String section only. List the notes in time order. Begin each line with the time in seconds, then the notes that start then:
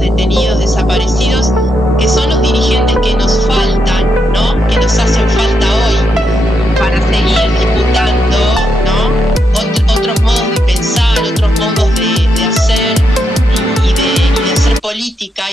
Already playing: D3 F#3 A3 F#4
1.37 B3 F#4
2.96 E3 G3 G4
4.56 A3 C4 A4
6.16 D3 F#3 F#4
7.77 B3
8.56 D3 F#3 A3
9.36 E3 G3 B3 G4
10.96 A3 C4 A4
12.56 A2 F#3 D4
14.16 B3 B4